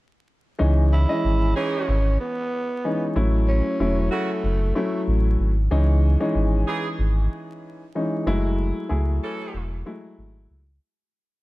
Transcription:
0.59 C#2 E3 G#3 C#4 D#4
0.93 E4
1.09 E3 G#3 C#4 D#5
1.25 G#1
1.56 E3 C#4 D#4 G#4
1.88 G#1
2.20 B3
2.84 E3 G#3 C#4 D#4
3.15 A1 F#3 A3 C#4 E4
3.48 C#4
3.80 E1 F#3 A3 C#4 E4
4.11 C#3 A3 F#4
4.44 F#1
4.75 F#3 A3 C#4 E4
5.08 A1
5.39 G#1
5.71 C#2 E3 G#3 C#4 D#4
6.20 E3 G#3 C#4 D#4
6.35 G#1
6.67 E3 D#4 G#4
6.99 G#1
7.95 E3 G#3 C#4 D#4
8.27 F#1 F#3 G#3 A3 E4
8.89 C#2 F#3 A3 E4 G#4
9.23 E3 C#4 A4
9.54 E1
9.86 F#3 G#3 A3 E4
10.18 G#1
10.50 C#2

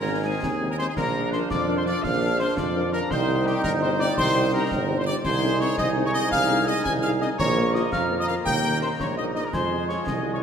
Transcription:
Already playing: G#1 D#3 C4 D#4 A#4 G#5 A#5
0.08 G#3 C4 D#4
0.25 G#3 C4 D#4 G#4 G#5
0.43 D#2, concert bass drum, snare
0.61 G#3 C4 D#4
0.70 A#4 A#5
0.78 G#3 C4 D#4 C5 C6, snare
0.88 G#4 G#5
0.97 A#1 F3 D4 A#4 F5 A#5, concert bass drum, snare, crash
1.16 F3 D4 A#4
1.32 F3 D4 A#4 C5 C6, snare
1.50 F2 D5 D6, concert bass drum, snare
1.68 F3 D4 A#4
1.77 C5 C6
1.86 F3 D4 A#4 D5 D6, snare
2.03 A#1 F5 F6, concert bass drum, snare
2.23 F3 D4 A#4
2.39 F3 D4 A#4 C5 C6
2.57 F2 D5 D6, concert bass drum, snare
2.76 F3 D4 A#4
2.93 F3 D4 A#4 A#5, snare
3.11 C2 G3 D#4 C5 G5 C6, concert bass drum, snare
3.29 C4 D#4 G4
3.46 C4 D#4 G4 G5, snare
3.63 G1 A#4 A#5, concert bass drum, snare
3.82 C4 D#4 G4 C5 C6
4.00 C4 D#4 G4 D5 D6, snare
4.17 C2 C5 C6, concert bass drum, snare
4.35 C4 D#4 G4
4.53 C4 D#4 G4 A#4 A#5
4.72 G1, concert bass drum, snare
4.90 C4 D#4 G4
4.98 C5 C6
5.07 C4 D#4 G4 D5 D6
5.25 C2 G#3 D#4 C5 G#5 C6, concert bass drum, snare, crash
5.43 C4 D#4 G#4
5.60 C4 D#4 G#4 C#5 C#6, snare
5.78 C2 D#5 D#6, concert bass drum, snare
5.97 C4 D#4 G#4
6.06 C#5 C#6
6.14 C4 D#4 G#4 D#5 D#6, snare
6.32 C2 F5 F6, concert bass drum, snare
6.49 C4 D#4 G#4
6.67 C4 D#4 G#4 D#5 D#6
6.84 C2 G#5 G#6, concert bass drum, snare
7.03 C4 D#4 G#4 F5 F6
7.21 C4 D#4 G#4 D#5 D#6, snare
7.39 A#1 F3 A#3 F4 C#5 A#5 C#6, concert bass drum, snare
7.57 A#3 F4 A#4
7.74 A#3 F4 A#4 D#5 D#6, snare
7.92 F2 F5 F6, concert bass drum, snare
8.11 A#3 F4 A#4
8.19 D#5 D#6
8.28 A#3 F4 A#4 F5 F6, snare
8.46 D#2 D#3 D#4 G5 G6, concert bass drum, snare
8.64 A#3 D#4 A#4
8.82 A#3 D#4 A#4 C5 C6
9.00 A#1 C#5 C#6, concert bass drum, snare
9.17 A#3 D#4 A#4 D#5 D#6
9.35 A#3 D#4 A#4 D#5 D#6, snare
9.45 A#4 A#5
9.53 F2 F3 G#3 F4 C5 G#5 C6, concert bass drum, snare, crash
9.71 G#3 C4 F4
9.88 G#3 C4 F4 C#5 C#6, snare
10.07 C2 D#5 D#6, concert bass drum, snare
10.25 G#3 C4 F4
10.33 C#5 C#6

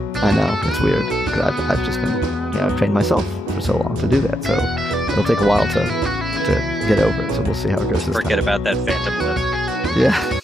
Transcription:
Already playing: B2 F#3
0.13 B1 D4 F#4 B4, snare, closed hi-hat
0.21 B3 D#4 F#4 B4
0.30 E2 B2 G#3 F#4, kick, snare, closed hi-hat
0.48 A4
0.61 D#2 B2 G#3 F#4 B4, snare, closed hi-hat
0.69 B3 D#4 F#4 B4
0.79 B1 B2 F#3, kick, closed hi-hat
1.08 B1 B3 D#4 F#4 A4, snare, closed hi-hat
1.26 B1 B2 G#3 D4, kick, snare, closed hi-hat
1.42 B3
1.56 D#2 B2 G#3 B3 D#4 F#4 G#4, snare, closed hi-hat
1.74 B1 B2 F#3, kick, snare, closed hi-hat
2.05 F#4 B4, snare, closed hi-hat
2.12 B3 D#4 F#4 B4
2.22 E2 B2 G#3, kick, snare, closed hi-hat
2.51 B2 G#3 F#4 B4, snare, closed hi-hat
2.60 B3 D#4 F#4 B4
2.69 G#2 B2 F#3, kick, closed hi-hat
2.99 E2 B3 D#4 F#4 B4, snare, closed hi-hat
3.17 F#2 B2 G#3, kick, snare, closed hi-hat
3.46 F#2 B2 G#3 B3 D#4 F#4 B4, snare, closed hi-hat
3.65 E1 E2 B2, kick, snare, closed hi-hat
3.94 E1 G#4 B4, snare, closed hi-hat
4.01 B3 E4 G#4 B4
4.12 A1 E2 C#3, kick, snare, closed hi-hat
4.41 G#1 E2 C#3 G#4 B4, snare, closed hi-hat
4.46 F#5
4.50 B3 E4 G#4 B4
4.59 E1 E2 B2, kick, closed hi-hat
4.78 E5
4.90 E1 B3 E4 G#4 B4 D5, snare, closed hi-hat
5.07 E1 E2 C#3 B4, kick, snare, closed hi-hat
5.26 D5
5.36 G#1 E2 C#3 B3 E4 G#4 B4, snare, closed hi-hat
5.43 B4
5.55 E1 E2 B2 F#4, kick, closed hi-hat
5.74 F4
5.84 G#4 B4, snare, closed hi-hat
5.90 B3 E4
5.94 E4 G#4 B4
6.02 A1 E2 C#3 F#4, kick, snare, closed hi-hat
6.21 E4
6.32 E2 C#3 G#4 B4, snare, closed hi-hat
6.37 B3 E4
6.41 G#4 B4
6.49 C#2 E2 B2, kick, closed hi-hat
6.79 A1 B3 E4 G#4 B4, snare, closed hi-hat
6.97 B1 E2 C#3, kick, snare, closed hi-hat
7.27 A#1 E2 C#3 B3 E4 G#4 C#5, snare, closed hi-hat
7.45 B1 B2 F#3, kick, closed hi-hat
7.74 B1 F#4 B4, snare, closed hi-hat
7.84 B3 D#4 F#4 B4
7.94 E2 B2 G#3, kick, snare, closed hi-hat
8.22 D#2 B2 G#3 F#4 C#5, snare, closed hi-hat
8.31 B3 D#4 F#4 B4
8.41 B1 B2 F#3, kick, snare, closed hi-hat
8.70 B1 B3 D#4 F#4 B4, snare, closed hi-hat
8.88 B1 B2 G#3 C#5, kick, snare, closed hi-hat
9.06 G#4
9.17 D#2 B2 G#3 B3 D#4 F#4 B4, snare, closed hi-hat
9.36 B1 B2 F#3 C#5, kick, snare, closed hi-hat
9.53 G#4
9.65 F#4 B4, snare, closed hi-hat
9.74 B3 D#4 F#4 B4
9.83 E2 B2 G#3 C#5, kick, snare, closed hi-hat
10.00 G#4
10.14 B2 G#3 F#4 B4, snare, closed hi-hat
10.22 B3 D#4 F#4 B4
10.31 G#2 B2 F#3 C#5, kick, snare, closed hi-hat

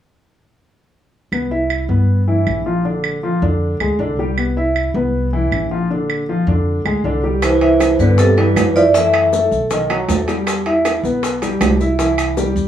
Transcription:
1.32 C2 B3 B4, claves
1.51 E4 E5
1.70 claves
1.89 G2 B3 B4
2.28 E3 E4
2.47 A#1, claves
2.66 F3 F4
2.85 D3 D4
3.04 claves
3.23 F3 F4
3.42 F2 D3 D4
3.80 D2 G#3 G#4, claves
3.99 C2 D3 D4
4.19 G3 G4
4.37 B3 B4, claves
4.57 E4 E5
4.76 claves
4.94 C2 B3 B4
5.33 E3 E4
5.52 A#1, claves
5.71 F3 F4
5.90 D3 D4
6.10 claves
6.29 F3 F4
6.47 F2 D3 D4
6.85 D2 G#3 G#4, claves
7.04 C2 D3 D4
7.24 G3 G4
7.42 E3 C5, high bongo, high timbale, claves, maracas
7.61 E4 E5, high bongo, high timbale
7.80 high bongo, high timbale, low timbale, claves, maracas
7.99 G2 D3 B3 B4, maracas
8.18 C3 A4, high bongo, high timbale, maracas
8.37 E3 G3 G4 B4, high bongo, high timbale
8.56 F#2, high bongo, low bongo, high timbale, low timbale, claves, maracas
8.75 F3 E4 D5 E5, high bongo, maracas
8.94 E3 A3 E4 E5, high bongo, high timbale, maracas
9.14 high bongo, high timbale, claves
9.33 A3 A4, high bongo, low timbale, maracas
9.51 B1, maracas
9.71 D#3 D#4, high bongo, high timbale, maracas
9.90 F#3 F#4, high bongo, high timbale, claves
10.08 E2 A3 A4, high bongo, low bongo, high timbale, low timbale, maracas
10.28 G3 G4, high bongo, high timbale, maracas
10.47 high bongo, high timbale, claves, maracas
10.66 E4 E5, high bongo, high timbale
10.85 high bongo, high timbale, low timbale, claves, maracas
11.03 B1 B3 B4, maracas
11.23 high bongo, high timbale, maracas
11.42 G3 G4, high bongo, high timbale, maracas
11.61 C2, high bongo, low bongo, high timbale, low timbale, claves, maracas
11.80 E4 E5, high bongo, maracas
11.99 E3 E4, high bongo, high timbale, maracas
12.18 high bongo, high timbale, claves, maracas
12.37 G3 G4, high bongo, low timbale, maracas
12.56 E2, maracas

